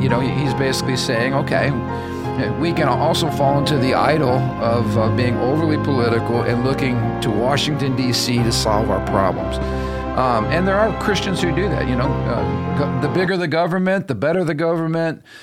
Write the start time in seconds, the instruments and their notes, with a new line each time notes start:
Already playing: grand piano G2 G3 C4 G4 A#4 C5 G5 A#5 C6
0.06 double bass section F1, timpani F2, cello section F2, grand piano F2 A#5, violin section C4 G#4 F5, french horn section C4 F4, clarinet F4, viola section A#4, oboe C5, flute section G#5
0.10 grand piano A#4
0.25 violin section F4 C5
0.29 grand piano G4 G5
0.44 grand piano G#3 G#4 G#5, violin section C4 G#4 F5
0.61 violin section F4 C5
0.79 grand piano C3, violin section C4 G#4 F5
0.96 violin section F4 C5
1.15 double bass section F1, cello section F2, grand piano G#3 C5 C6, violin section C4 G#4 F5, clarinet F4, viola section G#4, oboe C5, flute section G#5
1.34 violin section F4 C5
1.52 violin section C4 G#4 F5, grand piano C4
1.70 violin section F4 C5
1.86 violin section C4 G#4 F5, grand piano F4 A#4 A#5
2.03 violin section F4
2.07 violin section C5
2.21 double bass section F1, cello section F2, grand piano C3 G#4 G#5, violin section C4 G#4 F5, clarinet F4, oboe C5, flute section G#5
2.37 violin section F4
2.42 violin section C5
2.56 grand piano G#3, violin section C4 G#4
2.60 violin section F5
2.73 violin section F4, grand piano F5
2.77 grand piano F4, violin section C5
2.90 grand piano C3 G4 G5, violin section C4 G#4
2.96 violin section F5
3.08 violin section F4
3.14 violin section C5
3.25 cello section F2, violin section C4 G#4, grand piano F4 F5, clarinet F4, viola section C5, oboe C5, flute section G#5
3.29 double bass section F1, grand piano G#3, violin section F5
3.42 grand piano D#4 D#5, violin section F4
3.47 violin section C5
3.59 violin section C4 G#4, grand piano C4 C5
3.64 violin section F5
3.76 grand piano C#4 C#5, violin section F4
3.80 violin section C5
3.94 violin section C4 G#4 F5, grand piano D#4 F4 D#5
4.12 violin section F4 C5
4.28 double bass section G#1, grand piano G#2 F4 F5, cello section G#2, violin section C4 G#4 F5, clarinet F4, viola section C5, oboe C5, flute section G#5
4.47 violin section F4 C5
4.63 grand piano G#3, violin section C4 G#4 F5
4.79 violin section F4 C5
4.96 grand piano F3 C#4 C#5, violin section C4 G#4 F5
5.12 violin section F4 C5
5.30 double bass section G#1, cello section G#2, grand piano G#3 D#4 D#5, violin section C4 G#4 F5
5.48 violin section F4 C5
5.65 violin section C4 G#4 F5, grand piano C4
5.83 violin section F4 C5
5.99 violin section C4 G#4 F5, grand piano F4 F5
6.17 violin section F4 C5, grand piano G#4 G#5
6.33 double bass section A#1, grand piano A#2 G4 G5, cello section A#2, violin section C#4 G4 A#4, french horn section C#4 F4, clarinet F4, viola section A#4, oboe C#5, flute section G5
6.51 violin section F4 A#4 C#5
6.68 grand piano G3, violin section C#4 G4 A#4
6.85 violin section F4 A#4 C#5
7.01 grand piano F3 F4 F5, violin section C#4 G4 A#4
7.17 violin section F4 A#4
7.24 violin section C#5
7.34 cello section A#2, grand piano G3, violin section C#4 G4
7.38 double bass section A#1, viola section G4, violin section A#4
7.52 violin section F4 A#4 C#5
7.67 violin section C#4 G4
7.71 grand piano C#4, violin section A#4
7.85 violin section F4 A#4 C#5
8.02 violin section C#4 G4 A#4, grand piano F4
8.18 violin section F4 A#4
8.23 violin section C#5
8.37 grand piano C2 G4 G5, double bass section C2, cello section C3, timpani C3, violin section C4 G4 E5, french horn section C4 G4, clarinet C4, viola section E4, oboe C5, flute section G5
8.53 violin section E4 C5
8.69 grand piano G3, violin section C4 G4 E5
8.87 violin section E4 C5
8.91 grand piano E4 E5
9.04 grand piano G2 F4 F5, violin section C4 G4 E5
9.20 violin section E4 C5
9.37 double bass section C2, cello section C3, grand piano G3 E4 E5, violin section C4 G4 E5, clarinet C4, viola section C5, oboe C5, flute section G5
9.54 violin section E4 C5
9.70 violin section C4 G4 E5, grand piano C4
9.87 violin section E4 C5
10.04 violin section C4 G4 E5, grand piano E4
10.20 violin section E4 C5, grand piano G#4 G#5
10.38 double bass section C2, grand piano G2 C5 C6, cello section C3, violin section C4 G4 E5, clarinet C4, oboe C5, viola section E5, flute section G5
10.55 violin section E4 C5
10.70 grand piano G3, violin section C4 G4 E5
10.89 violin section E4 C5
11.05 grand piano G2 G#4 G#5, violin section C4 G4 E5
11.22 violin section E4 C5
11.38 double bass section C2, cello section C3, grand piano G3 G4 G5, clarinet C4, violin section C4 G4 E5, oboe C5, viola section C5, flute section G5
11.55 violin section E4 C5
11.71 violin section C4 G4 E5, grand piano C4
11.89 violin section E4 C5
12.04 violin section C4 G4 E5, grand piano E4 A#4 A#5
12.20 violin section E4 C5
12.36 double bass section F1, grand piano F2 G#4 G#5, cello section F2, clarinet C4, french horn section C4 F4, violin section F4 G#4, viola section A#4, oboe C5, flute section F5
12.53 violin section F4 G#4 C5
12.70 grand piano F3, violin section F4 G#4
12.87 violin section F4 G#4 C5
13.03 grand piano C3 G4 G5, violin section F4 G#4
13.20 violin section F4 G#4 C5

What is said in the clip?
You know, he, he's basically saying, okay, we can also fall into the idol of uh, being overly political and looking to Washington, D.C. to solve our problems. Um, and there are Christians who do that. You know, uh, the bigger the government, the better the government,